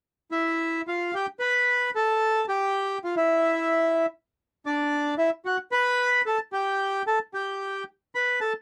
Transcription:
\new Staff \with { instrumentName = "Bandoneon" } { \time 4/4 \key e \phrygian \tempo 4 = 111 r8 <e' e''>4 <f' f''>8 <g' g''>8 <b' b''>4 <a' a''>8~ | <a' a''>8 <g' g''>4 <f' f''>16 <e' e''>4.~ <e' e''>16 r8 | r8 <d' d''>4 <e' e''>8 <fis' fis''>8 <b' b''>4 <a' a''>8 | <g' g''>4 <a' a''>8 <g' g''>4 r8 <b' b''>8 <a' a''>8 | }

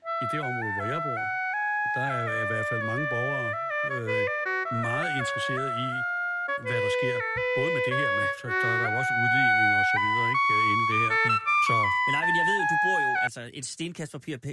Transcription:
\new Staff \with { instrumentName = "Oboe" } { \time 3/4 \key fis \minor \tempo 4 = 82 e''8 fis''16 a''16 e''8 fis''8 gis''8. e''16 | d''8. cis''16 d''8. e''16 d''16 cis''16 b'16 d''16 | fis'16 e''16 d''16 fis''16 cis''8 e''8 f''8. cis''16 | b'8. a'16 b'8. cis''8. fis'8 |
fis''4. b''8 cis'''8. d'''16 | a'16 e'''16 d'''16 cis'''16 b''8 a''8 gis''8. fis''16 | }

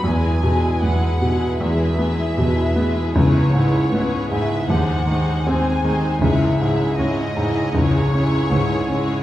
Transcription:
<<
  \new Staff \with { instrumentName = "Violin section" } { \time 4/4 \key cis \minor \tempo 4 = 78 gis''4 fis''4 e''2 | cis''4. e''8 fis''4 gis''4 | e''4 dis''4 cis''2 | }
  \new Staff \with { instrumentName = "Violin section" } { \time 4/4 \key cis \minor <gis' b'>8 <gis' b'>8 <gis' b'>8 <gis' b'>8 <gis' b'>8 <gis' b'>8 <gis' b'>8 <gis' b'>8 | <gis' b'>8 <gis' b'>8 <gis' b'>8 <gis' b'>8 <gis' bis'>8 <gis' bis'>8 <gis' bis'>8 <gis' bis'>8 | <gis' cis''>8 <gis' cis''>8 <gis' cis''>8 <gis' cis''>8 <gis' cis''>8 <gis' cis''>8 <gis' cis''>8 <gis' cis''>8 | }
  \new Staff \with { instrumentName = "Viola section" } { \time 4/4 \key cis \minor <gis e'>8 <gis e'>8 <gis e'>8 <gis e'>8 <gis e'>8 <gis e'>8 <gis e'>8 <gis e'>8 | <gis e'>8 <gis e'>8 <gis e'>8 <gis e'>8 <gis dis'>8 <gis dis'>8 <gis dis'>8 <gis dis'>8 | <gis e'>8 <gis e'>8 <gis e'>8 <gis e'>8 <gis e'>8 <gis e'>8 <gis e'>8 <gis e'>8 | }
  \new Staff \with { instrumentName = "Grand piano" } { \clef bass \time 4/4 \key cis \minor e,8 b,8 b8 b,8 e,8 b8 b,8 b8 | cis,8 gis,8 b8 gis,8 dis,8 dis8 bis8 dis8 | cis,8 gis,8 cis'8 gis,8 cis,8 cis'8 gis,8 cis'8 | }
  \new Staff \with { instrumentName = "Cello section" } { \clef bass \time 4/4 \key cis \minor e,4 e,4 e,4 e,4 | cis,4 cis,4 dis,4 dis,4 | cis,4 cis,4 cis,4 cis,4 | }
>>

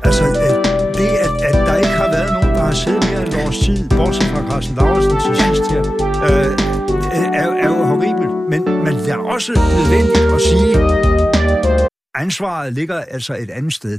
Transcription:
<<
  \new Staff \with { instrumentName = "Analog polysynth" } { \time 4/4 \key e \minor \tempo 4 = 101 b'8 d''4 d''4 d''8 e''8 e''8~ | e''8 r2. r8 | g'8 a'4. g'4. fis'8~ | fis'2. r4 |
bes'2 ees''4 d''8 c''8 | }
  \new Staff \with { instrumentName = "Synth keys" } { \time 4/4 \key e \minor <g b e' g'>8 r16 <g b e' g'>4~ <g b e' g'>16 r8 <g b e' g'>4 r8 | <g b e' g'>8 r16 <g b e' a'>4~ <g b e' a'>16 r8 <g b e' g'>4 r8 | <g b d' g'>8 r16 <g b d' g'>4~ <g b d' g'>16 r8 <g b d' g'>4 r8 | <fis a d' fis'>8 r16 <fis a d' e'>4~ <fis a d' e'>16 r8 <fis a d' a'>4 r8 |
<g bes ees' g'>4. r8 <g bes ees' g'>4. r8 | }
  \new Staff \with { instrumentName = "Analog synth pad" } { \clef bass \time 4/4 \key e \minor r1 | r1 | r1 | r1 |
<ees g bes g'>1 | }
  \new Staff \with { instrumentName = "Analog synth bass" } { \clef bass \time 4/4 \key e \minor e,,4 e,,8 e,,8 e,,8 e,,8 e,,8 e,,8 | e,,4 e,,8 e,,8 e,,8 e,,8 e,,8 e,,8 | g,,4 g,,8 g,,8 g,,8 g,,8 g,,8 g,,8 | r1 |
ees,8 ees,8 ees,8 d,8 ees,8 ees,8 ees,8 d,8 | }
  \new DrumStaff \with { instrumentName = "Drums" } \drummode { \time 4/4 <hh bd>16 hh16 hh16 hh16 <hh sn>16 hh16 hh16 hh16 hh16 hh16 <hh bd>16 hh16 <hh sn>16 hh16 hh16 hh16 | <hh bd>16 hh16 hh16 hh16 <hh sn>16 hh16 hh16 hh16 <hh bd>16 hh16 <hh bd>16 hh16 <hh sn>16 hh16 hh16 hh16 | <hh bd>16 hh16 hh16 hh16 <hh sn>16 hh16 hh16 hh16 hh16 hh16 <hh bd>16 hh16 <hh sn>16 hh16 hh16 hh16 | r4 r4 r4 r4 |
<cymc hh bd>16 hh16 hh16 hh16 <hh sn>16 hh16 hh16 hh16 <hh bd>16 hh16 <hh bd>16 hh16 <hh sn>16 hh16 hh16 hh16 | }
>>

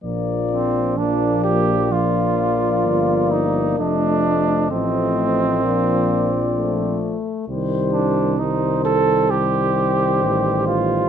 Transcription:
<<
  \new Staff \with { instrumentName = "Cornet" } { \time 4/4 \key bes \major \tempo 4 = 65 d''4 d''4 d''2 | ees''4 ees''4 d''4. r8 | c''4 c''4 c''2 | }
  \new Staff \with { instrumentName = "Trumpet" } { \time 4/4 \key bes \major r8 c'8 d'8 g'8 f'4. ees'8 | d'4 c'2~ c'8 r8 | r8 d'8 ees'8 a'8 g'4. f'8 | }
  \new Staff \with { instrumentName = "French horn" } { \time 4/4 \key bes \major bes4 bes4 bes2 | a4 a4 bes8 r8 a4 | g4 g4 g2 | }
  \new Staff \with { instrumentName = "Trombone" } { \clef bass \time 4/4 \key bes \major f4 f4 f2 | f4 f4 f4. r8 | ees4 ees4 ees2 | }
  \new Staff \with { instrumentName = "Tuba" } { \clef bass \time 4/4 \key bes \major bes,,2. g,,4 | f,,4 a,,4 bes,,4. r8 | c,2. a,,4 | }
>>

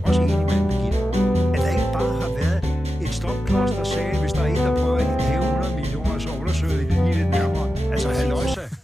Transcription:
<<
  \new Staff \with { instrumentName = "Grand piano" } { \time 4/4 \key e \minor \tempo 4 = 140 r1 | r1 | r1 | r1 |
r4 f''2. | }
  \new Staff \with { instrumentName = "Nylon-string guitar" } { \time 4/4 \key e \minor << { <g d' fis'>8 r8 <g d' fis'>4. <g d' fis'>4 <c' g' b'>8~ | <c' g' b'>8 <c' g' b'>4. <c' fis' a'>4. <b fis' a'>8~ | <b fis' a'>4 <b fis' a'>4. <b fis' a'>4 <gis ais e'>8~ | <gis ais e'>8 <gis bes e'>4. <gis bes e'>4. <a d' g'>8~ |
<a d' g'>4 <a d' g'>4. <a d' g'>4 <e a c'>8 | } \\ { e2 b,2 | a2 d2 | g2 d2 | c2 c2 |
f2 c2 | } >> }
  \new Staff \with { instrumentName = "Trombone" } { \time 4/4 \key e \minor b8 g4. a8 b4 c'8~ | c'4. r2 r8 | b8 g4. a8 b4 c'8~ | c'4. r2 r8 |
b8 g4. a8 b4 c'8 | }
  \new Staff \with { instrumentName = "Fingered electric bass" } { \clef bass \time 4/4 \key e \minor e,4. b,,8 b,,4 e,4 | a,,4. e,8 d,4 a,,4 | g,,4. d,8 d,4 d,4 | c,4. gis,,8 gis,,4 dis,4 |
f,4. c,8 c,4 c,4 | }
  \new DrumStaff \with { instrumentName = "Drums" } \drummode { \time 4/4 <bd sn>8 sn8 <ss sn>8 <bd sn>8 <bd sn>8 <ss sn>8 sn8 <bd sn>8 | <bd ss sn>8 sn8 sn8 <bd ss sn>8 <bd sn>8 sn8 <ss sn>8 <bd sn>8 | <bd sn>8 sn8 <ss sn>8 <bd sn>8 <bd sn>8 <ss sn>8 sn8 <bd sn>8 | <bd ss sn>8 sn8 sn8 <bd ss sn>8 <bd sn>8 sn8 <ss sn>8 <bd sn>8 |
<bd sn>8 sn8 <ss sn>8 <bd sn>8 <bd sn>8 <ss sn>8 sn8 <bd sn>8 | }
>>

